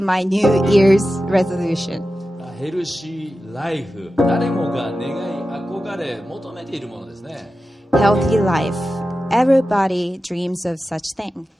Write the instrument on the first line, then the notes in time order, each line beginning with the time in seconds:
upright piano
0.43 F2 C3 C4 F4 G#4 C5
4.18 A#2 F3 C#4 F4 A#4 C#5
7.93 F2 C3 C4 F4 G#4 C5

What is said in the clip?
my New Year's resolution. まあヘルシーライフ、誰もが願い、憧れ、求めているものですね。Healthy life. Everybody dreams of such thing.